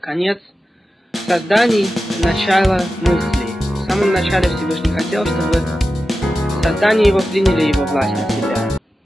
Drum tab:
CC |----------------|x---------------|----------------|----------------|
HH |----------------|-xxx-xxxxxxx-xxx|xxxx-xxxxxxx-xxx|xxxx-xxxxxxx-xxx|
SD |--------oo-ooooo|----o-------o---|----o-------o---|----o------oo---|
BD |----------------|o--o--o-o-------|o--o----o-o-----|o--o--o-o-------|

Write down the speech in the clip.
Конец созданий, начало мысли. В самом начале Всевышний хотел, чтобы создание его приняли его власть на себя.